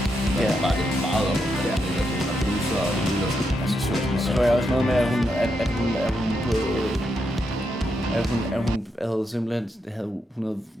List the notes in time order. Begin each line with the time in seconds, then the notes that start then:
0.05 C2 C3 G3 C4 E4 G4 C5, kick, open hi-hat
0.26 C4 E4 G4 C5, kick, open hi-hat
0.48 A1 C3 G3 C4 E4 G4 C5, snare, open hi-hat
0.69 C4 E4 G4 C5, kick, open hi-hat
0.80 C2
0.91 C3 G3 C4 E4 G4 C5, open hi-hat
1.12 G1 C4 E4 G4 C5, open hi-hat
1.34 C4 E4 G4 C5, snare, open hi-hat
1.45 C2, snare
1.54 D4 E4 G4 C5, open hi-hat
1.58 C4
1.70 A#3
1.76 A1 C3 G3 C4 E4 G4 C5, kick, open hi-hat
1.98 C4 E4 G4 C5, kick, open hi-hat
2.20 C2 C3 G3 C4 E4 G4 C5, snare, open hi-hat
2.41 E4 G4 C5, kick, open hi-hat
2.45 C4
2.51 E1
2.62 C3 G3 C4 E4 G4 C5, open hi-hat
2.84 A1 C4 E4 G4 C5, open hi-hat
3.06 D1 C4 E4 G4 C5, snare, open hi-hat
3.28 C2 C4 E4 G4 C5, snare
3.40 snare
3.49 C2 C3 G3 C4 E4 G4 C5, kick, floor tom
3.71 C3 G3 C4 E4 G4 C5
3.82 floor tom
3.92 C3 G3 C4 E4 G4 C5, snare
4.04 floor tom
4.14 C3 G3 C4 E4 G4 C5
4.26 C2
4.36 C3 G3 C4 E4 G4 C5, kick
4.47 floor tom
4.57 C2 C3 G3 C4 E4 G4 C5
4.69 floor tom
4.79 C3 G3 C4 D4 E4 G4 C5, mid tom
4.90 A1, floor tom
5.00 C3 G3 C4 E4 G4 C5
5.22 F1 F2 C3 F3 A3 C4 F4, kick, floor tom
5.43 F1, floor tom
5.65 F1 C4, kick
5.77 floor tom
5.87 F2 C3 F3 A3 C4 F4
6.08 A1 A3 C4, kick, floor tom
6.29 D1 C4 F4, floor tom
6.52 F2 C3 F3 A3 C4 F4, kick, snare
6.62 floor tom
6.73 C2 C3 G3 C4 E4 G4
6.78 A3 C5
6.95 C3 G3, kick, floor tom
7.16 C2, floor tom
7.20 F3
7.37 C2 C3 G3 C4 E4 G4, kick
7.42 G3 C5
7.48 floor tom
7.56 G3 C5
7.64 A3
7.81 E1 G3 G4, kick, floor tom
8.03 A1 C3 G3 C4 E4 G4 C5, floor tom
8.25 G3 E4, kick, snare
8.34 floor tom
8.47 C4
8.67 D1 D2 A2 D3 A3 F4, kick, floor tom